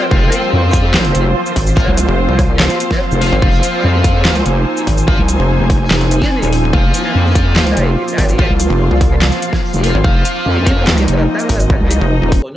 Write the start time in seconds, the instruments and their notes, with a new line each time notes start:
Already playing: ambient pad F3 A#4, string section C4 F4 C5 G5
0.11 wobble bass F1, ambient pad A#3 F4, distorted electric guitar F4 C5 F5, kick
0.32 closed hi-hat, shaker
0.53 wobble bass F2
0.73 kick, closed hi-hat
0.94 distorted electric guitar F4 C5 F5, snare, clap
1.01 string section F5, closed hi-hat
1.15 wobble bass F1, closed hi-hat
1.46 shaker
1.56 wobble bass G#1, kick, open hi-hat
1.67 shaker
1.76 distorted electric guitar F4 C5 F5, kick
1.87 wobble bass C2
1.97 closed hi-hat, shaker
2.08 wobble bass F1
2.29 wobble bass C2
2.39 kick, open hi-hat
2.60 snare, clap
2.70 closed hi-hat
2.80 closed hi-hat, shaker
2.91 kick, snare
3.11 wobble bass F1, shaker
3.21 distorted electric guitar F4 C5 F5, open hi-hat
3.32 wobble bass G#1
3.42 wobble bass F1, ambient pad D#4, distorted electric guitar F4 C5 F5, kick
3.63 closed hi-hat, shaker
3.84 wobble bass F2
4.04 kick, closed hi-hat
4.25 distorted electric guitar F4 C5 F5, snare, clap
4.32 string section G#5, closed hi-hat
4.46 wobble bass F1, closed hi-hat
4.77 shaker
4.87 wobble bass G#1, kick, open hi-hat
4.98 shaker
5.08 distorted electric guitar F4 C5 F5, kick
5.18 wobble bass C2
5.29 closed hi-hat, shaker
5.39 wobble bass F1
5.60 wobble bass F1
5.70 kick, open hi-hat
5.91 wobble bass F1, snare, clap
6.01 closed hi-hat
6.11 closed hi-hat, shaker
6.22 kick, snare
6.42 wobble bass D#1, shaker
6.53 open hi-hat
6.73 wobble bass F1, distorted electric guitar F4 C5 F5, ambient pad F4, kick
6.94 closed hi-hat, shaker
7.15 wobble bass F2
7.35 kick, closed hi-hat
7.56 distorted electric guitar F4 C5 F5, snare, clap
7.63 string section F5, closed hi-hat
7.77 wobble bass F1, closed hi-hat
8.08 shaker
8.18 wobble bass G#1, kick, open hi-hat
8.29 shaker
8.39 distorted electric guitar F4 C5 F5, kick
8.49 wobble bass C2
8.60 closed hi-hat, shaker
8.70 wobble bass F1
8.91 wobble bass C2
9.01 kick, open hi-hat
9.22 snare, clap
9.32 closed hi-hat
9.42 closed hi-hat, shaker
9.53 kick, snare
9.74 wobble bass F1, shaker
9.83 distorted electric guitar F4 C5 F5, open hi-hat
9.94 wobble bass G#1
10.04 wobble bass F1, ambient pad D#4, distorted electric guitar F4 C5 F5, kick
10.25 closed hi-hat, shaker
10.46 wobble bass F2
10.66 kick, closed hi-hat
10.87 snare, clap
10.94 string section D#5, closed hi-hat
11.08 wobble bass F1, closed hi-hat
11.39 shaker
11.49 wobble bass G#1, kick, open hi-hat
11.60 shaker
11.70 kick
11.80 wobble bass C2
11.91 closed hi-hat, shaker
12.01 wobble bass F1
12.22 wobble bass D#1
12.32 kick, open hi-hat